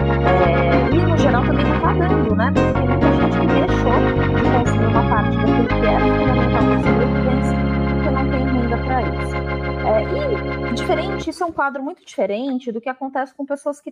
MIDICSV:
0, 0, Header, 1, 4, 480
1, 0, Start_track
1, 0, Key_signature, -5, "major"
1, 0, Tempo, 461184
1, 953, Time_signature, 4, 2, 24, 8
1, 3836, Tempo, 485830
1, 4796, Tempo, 522648
1, 5756, Tempo, 577478
1, 6716, Tempo, 612870
1, 11799, End_track
2, 0, Start_track
2, 0, Title_t, "Grand piano"
2, 0, Program_c, 0, 0
2, 266, Note_on_c, 0, 58, 77
2, 268, Note_on_c, 0, 61, 74
2, 274, Note_on_c, 0, 65, 68
2, 279, Note_on_c, 0, 66, 65
2, 285, Note_on_c, 0, 73, 88
2, 382, Note_off_c, 0, 58, 0
2, 383, Note_off_c, 0, 61, 0
2, 386, Note_off_c, 0, 65, 0
2, 388, Note_off_c, 0, 66, 0
2, 391, Note_off_c, 0, 73, 0
2, 754, Note_on_c, 0, 58, 80
2, 754, Note_on_c, 0, 61, 67
2, 758, Note_on_c, 0, 65, 74
2, 763, Note_on_c, 0, 66, 71
2, 767, Note_on_c, 0, 68, 86
2, 865, Note_off_c, 0, 58, 0
2, 865, Note_off_c, 0, 61, 0
2, 867, Note_off_c, 0, 65, 0
2, 870, Note_off_c, 0, 66, 0
2, 872, Note_off_c, 0, 68, 0
2, 955, Note_on_c, 0, 44, 65
2, 1221, Note_on_c, 0, 56, 75
2, 1223, Note_on_c, 0, 60, 71
2, 1231, Note_on_c, 0, 63, 74
2, 1231, Note_on_c, 0, 66, 71
2, 1235, Note_on_c, 0, 72, 87
2, 1338, Note_off_c, 0, 56, 0
2, 1339, Note_off_c, 0, 60, 0
2, 1343, Note_off_c, 0, 63, 0
2, 1343, Note_off_c, 0, 66, 0
2, 1345, Note_off_c, 0, 72, 0
2, 1669, Note_off_c, 0, 44, 0
2, 1701, Note_on_c, 0, 56, 79
2, 1706, Note_on_c, 0, 60, 64
2, 1708, Note_on_c, 0, 63, 75
2, 1712, Note_on_c, 0, 66, 71
2, 1715, Note_on_c, 0, 72, 83
2, 1817, Note_off_c, 0, 56, 0
2, 1820, Note_off_c, 0, 60, 0
2, 1821, Note_off_c, 0, 63, 0
2, 1823, Note_off_c, 0, 66, 0
2, 1824, Note_off_c, 0, 72, 0
2, 2177, Note_on_c, 0, 56, 76
2, 2179, Note_on_c, 0, 60, 64
2, 2183, Note_on_c, 0, 63, 70
2, 2187, Note_on_c, 0, 66, 67
2, 2190, Note_on_c, 0, 68, 84
2, 2295, Note_off_c, 0, 56, 0
2, 2295, Note_off_c, 0, 60, 0
2, 2298, Note_off_c, 0, 63, 0
2, 2300, Note_off_c, 0, 66, 0
2, 2301, Note_off_c, 0, 68, 0
2, 2657, Note_on_c, 0, 56, 88
2, 2660, Note_on_c, 0, 60, 83
2, 2665, Note_on_c, 0, 63, 87
2, 2668, Note_on_c, 0, 66, 84
2, 2671, Note_on_c, 0, 72, 111
2, 2774, Note_off_c, 0, 56, 0
2, 2776, Note_off_c, 0, 60, 0
2, 2778, Note_off_c, 0, 63, 0
2, 2780, Note_off_c, 0, 66, 0
2, 2781, Note_off_c, 0, 72, 0
2, 3134, Note_on_c, 0, 58, 79
2, 3137, Note_on_c, 0, 61, 75
2, 3140, Note_on_c, 0, 63, 73
2, 3145, Note_on_c, 0, 66, 69
2, 3149, Note_on_c, 0, 73, 89
2, 3253, Note_off_c, 0, 58, 0
2, 3255, Note_off_c, 0, 61, 0
2, 3256, Note_off_c, 0, 63, 0
2, 3259, Note_off_c, 0, 66, 0
2, 3260, Note_off_c, 0, 73, 0
2, 3622, Note_on_c, 0, 58, 76
2, 3624, Note_on_c, 0, 61, 70
2, 3630, Note_on_c, 0, 63, 74
2, 3634, Note_on_c, 0, 66, 66
2, 3637, Note_on_c, 0, 72, 88
2, 3741, Note_off_c, 0, 58, 0
2, 3742, Note_off_c, 0, 61, 0
2, 3745, Note_off_c, 0, 63, 0
2, 3747, Note_off_c, 0, 66, 0
2, 3749, Note_off_c, 0, 72, 0
2, 3837, Note_on_c, 0, 44, 62
2, 4096, Note_on_c, 0, 56, 80
2, 4099, Note_on_c, 0, 60, 67
2, 4100, Note_on_c, 0, 63, 72
2, 4106, Note_on_c, 0, 66, 68
2, 4112, Note_on_c, 0, 72, 80
2, 4214, Note_off_c, 0, 56, 0
2, 4216, Note_off_c, 0, 60, 0
2, 4216, Note_off_c, 0, 63, 0
2, 4219, Note_off_c, 0, 66, 0
2, 4222, Note_off_c, 0, 72, 0
2, 4551, Note_off_c, 0, 44, 0
2, 4578, Note_on_c, 0, 56, 93
2, 4581, Note_on_c, 0, 60, 83
2, 4585, Note_on_c, 0, 63, 88
2, 4588, Note_on_c, 0, 66, 81
2, 4593, Note_on_c, 0, 70, 103
2, 4699, Note_off_c, 0, 56, 0
2, 4701, Note_off_c, 0, 60, 0
2, 4702, Note_off_c, 0, 63, 0
2, 4704, Note_off_c, 0, 66, 0
2, 4707, Note_off_c, 0, 70, 0
2, 4789, Note_on_c, 0, 44, 62
2, 5054, Note_on_c, 0, 61, 83
2, 5063, Note_on_c, 0, 65, 73
2, 5069, Note_on_c, 0, 68, 84
2, 5171, Note_off_c, 0, 61, 0
2, 5175, Note_off_c, 0, 65, 0
2, 5179, Note_off_c, 0, 68, 0
2, 5507, Note_off_c, 0, 44, 0
2, 5535, Note_on_c, 0, 61, 90
2, 5546, Note_on_c, 0, 65, 85
2, 5550, Note_on_c, 0, 68, 93
2, 5657, Note_off_c, 0, 61, 0
2, 5663, Note_off_c, 0, 65, 0
2, 5665, Note_off_c, 0, 68, 0
2, 5755, Note_on_c, 0, 44, 66
2, 6018, Note_on_c, 0, 60, 77
2, 6023, Note_on_c, 0, 63, 69
2, 6029, Note_on_c, 0, 68, 83
2, 6131, Note_off_c, 0, 60, 0
2, 6134, Note_off_c, 0, 63, 0
2, 6137, Note_off_c, 0, 68, 0
2, 6471, Note_off_c, 0, 44, 0
2, 6498, Note_on_c, 0, 60, 86
2, 6506, Note_on_c, 0, 63, 83
2, 6511, Note_on_c, 0, 68, 105
2, 6618, Note_off_c, 0, 60, 0
2, 6623, Note_off_c, 0, 63, 0
2, 6625, Note_off_c, 0, 68, 0
2, 6692, Note_on_c, 0, 53, 86
2, 6711, Note_on_c, 0, 60, 74
2, 6719, Note_on_c, 0, 37, 75
2, 6726, Note_on_c, 0, 61, 77
2, 6744, Note_on_c, 0, 68, 89
2, 10111, Note_off_c, 0, 53, 0
2, 10129, Note_off_c, 0, 60, 0
2, 10137, Note_off_c, 0, 37, 0
2, 10144, Note_off_c, 0, 61, 0
2, 10162, Note_off_c, 0, 68, 0
2, 11799, End_track
3, 0, Start_track
3, 0, Title_t, "Tonewheel organ"
3, 0, Program_c, 1, 16
3, 0, Note_on_c, 1, 56, 63
3, 0, Note_on_c, 1, 58, 57
3, 0, Note_on_c, 1, 61, 69
3, 0, Note_on_c, 1, 65, 71
3, 0, Note_on_c, 1, 70, 91
3, 258, Note_off_c, 1, 65, 0
3, 260, Note_off_c, 1, 61, 0
3, 266, Note_on_c, 1, 68, 109
3, 270, Note_on_c, 1, 65, 66
3, 273, Note_on_c, 1, 61, 68
3, 276, Note_off_c, 1, 70, 0
3, 751, Note_on_c, 1, 72, 100
3, 763, Note_off_c, 1, 68, 0
3, 903, Note_off_c, 1, 56, 0
3, 904, Note_off_c, 1, 58, 0
3, 910, Note_off_c, 1, 65, 0
3, 911, Note_off_c, 1, 61, 0
3, 950, Note_on_c, 1, 70, 102
3, 953, Note_on_c, 1, 66, 78
3, 954, Note_on_c, 1, 63, 77
3, 959, Note_off_c, 1, 72, 0
3, 1213, Note_on_c, 1, 58, 60
3, 1215, Note_off_c, 1, 66, 0
3, 1220, Note_on_c, 1, 60, 54
3, 1228, Note_on_c, 1, 66, 71
3, 1367, Note_on_c, 1, 67, 74
3, 1382, Note_off_c, 1, 70, 0
3, 1421, Note_off_c, 1, 63, 0
3, 1422, Note_off_c, 1, 60, 0
3, 1430, Note_off_c, 1, 67, 0
3, 1434, Note_on_c, 1, 63, 64
3, 1435, Note_on_c, 1, 60, 60
3, 1435, Note_on_c, 1, 68, 88
3, 1893, Note_off_c, 1, 60, 0
3, 1895, Note_off_c, 1, 63, 0
3, 1896, Note_off_c, 1, 66, 0
3, 1906, Note_on_c, 1, 60, 60
3, 1907, Note_on_c, 1, 63, 58
3, 1909, Note_on_c, 1, 66, 81
3, 1927, Note_off_c, 1, 68, 0
3, 2164, Note_off_c, 1, 58, 0
3, 2168, Note_off_c, 1, 60, 0
3, 2175, Note_off_c, 1, 66, 0
3, 2176, Note_on_c, 1, 58, 53
3, 2180, Note_on_c, 1, 60, 46
3, 2188, Note_on_c, 1, 66, 57
3, 2363, Note_off_c, 1, 58, 0
3, 2365, Note_off_c, 1, 60, 0
3, 2369, Note_off_c, 1, 66, 0
3, 2825, Note_off_c, 1, 63, 0
3, 2859, Note_on_c, 1, 54, 58
3, 2864, Note_on_c, 1, 61, 66
3, 2865, Note_on_c, 1, 58, 60
3, 2866, Note_on_c, 1, 65, 92
3, 3129, Note_off_c, 1, 61, 0
3, 3141, Note_on_c, 1, 68, 99
3, 3142, Note_on_c, 1, 61, 73
3, 3143, Note_on_c, 1, 63, 72
3, 3594, Note_off_c, 1, 68, 0
3, 3627, Note_on_c, 1, 70, 96
3, 3720, Note_off_c, 1, 70, 0
3, 3790, Note_off_c, 1, 54, 0
3, 3793, Note_off_c, 1, 61, 0
3, 3793, Note_off_c, 1, 63, 0
3, 3794, Note_off_c, 1, 58, 0
3, 3795, Note_off_c, 1, 65, 0
3, 3823, Note_on_c, 1, 58, 52
3, 3833, Note_on_c, 1, 60, 54
3, 3836, Note_on_c, 1, 66, 68
3, 3836, Note_on_c, 1, 70, 100
3, 3839, Note_on_c, 1, 63, 65
3, 4751, Note_off_c, 1, 58, 0
3, 4756, Note_off_c, 1, 60, 0
3, 4758, Note_off_c, 1, 66, 0
3, 4759, Note_off_c, 1, 63, 0
3, 4786, Note_on_c, 1, 56, 62
3, 4793, Note_on_c, 1, 61, 72
3, 4797, Note_on_c, 1, 68, 99
3, 4801, Note_on_c, 1, 65, 75
3, 4824, Note_off_c, 1, 70, 0
3, 5123, Note_off_c, 1, 56, 0
3, 5132, Note_off_c, 1, 65, 0
3, 5694, Note_on_c, 1, 71, 75
3, 5720, Note_off_c, 1, 61, 0
3, 5720, Note_off_c, 1, 68, 0
3, 5746, Note_on_c, 1, 56, 57
3, 5751, Note_on_c, 1, 60, 54
3, 5752, Note_on_c, 1, 72, 105
3, 5756, Note_on_c, 1, 63, 72
3, 5757, Note_off_c, 1, 71, 0
3, 5758, Note_on_c, 1, 68, 70
3, 6470, Note_off_c, 1, 72, 0
3, 6679, Note_off_c, 1, 56, 0
3, 6681, Note_off_c, 1, 60, 0
3, 6684, Note_off_c, 1, 68, 0
3, 6685, Note_off_c, 1, 63, 0
3, 6716, Note_on_c, 1, 56, 91
3, 6717, Note_on_c, 1, 49, 73
3, 6717, Note_on_c, 1, 65, 74
3, 6718, Note_on_c, 1, 72, 100
3, 10134, Note_off_c, 1, 49, 0
3, 10134, Note_off_c, 1, 56, 0
3, 10135, Note_off_c, 1, 65, 0
3, 10136, Note_off_c, 1, 72, 0
3, 11799, End_track
4, 0, Start_track
4, 0, Title_t, "Fingered electric bass"
4, 0, Program_c, 2, 33
4, 1, Note_on_c, 2, 37, 94
4, 406, Note_off_c, 2, 37, 0
4, 471, Note_on_c, 2, 37, 96
4, 879, Note_off_c, 2, 37, 0
4, 953, Note_on_c, 2, 32, 107
4, 1189, Note_off_c, 2, 32, 0
4, 1232, Note_on_c, 2, 34, 93
4, 1433, Note_off_c, 2, 34, 0
4, 1433, Note_on_c, 2, 36, 109
4, 1840, Note_off_c, 2, 36, 0
4, 1913, Note_on_c, 2, 39, 97
4, 2319, Note_off_c, 2, 39, 0
4, 2389, Note_on_c, 2, 42, 104
4, 2625, Note_off_c, 2, 42, 0
4, 2663, Note_on_c, 2, 29, 100
4, 2836, Note_off_c, 2, 29, 0
4, 2861, Note_on_c, 2, 30, 105
4, 3101, Note_off_c, 2, 30, 0
4, 3143, Note_on_c, 2, 37, 91
4, 3317, Note_off_c, 2, 37, 0
4, 3340, Note_on_c, 2, 34, 108
4, 3758, Note_off_c, 2, 34, 0
4, 3826, Note_on_c, 2, 32, 94
4, 4233, Note_off_c, 2, 32, 0
4, 4306, Note_on_c, 2, 30, 103
4, 4546, Note_off_c, 2, 30, 0
4, 4587, Note_on_c, 2, 31, 93
4, 4764, Note_off_c, 2, 31, 0
4, 4794, Note_on_c, 2, 32, 104
4, 5024, Note_off_c, 2, 32, 0
4, 5068, Note_on_c, 2, 36, 97
4, 5237, Note_off_c, 2, 36, 0
4, 5264, Note_on_c, 2, 34, 103
4, 5682, Note_off_c, 2, 34, 0
4, 5755, Note_on_c, 2, 32, 94
4, 6152, Note_off_c, 2, 32, 0
4, 6225, Note_on_c, 2, 36, 89
4, 6464, Note_off_c, 2, 36, 0
4, 6505, Note_on_c, 2, 36, 94
4, 6685, Note_off_c, 2, 36, 0
4, 6717, Note_on_c, 2, 37, 102
4, 10135, Note_off_c, 2, 37, 0
4, 11799, End_track
0, 0, End_of_file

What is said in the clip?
É, e no geral também não está dando, né? Porque tem muita gente que deixou de consumir uma parte daquilo que era fundamental para a sobrevivência, porque não tem renda para isso. É, e, diferente, isso é um quadro muito diferente do que acontece com pessoas que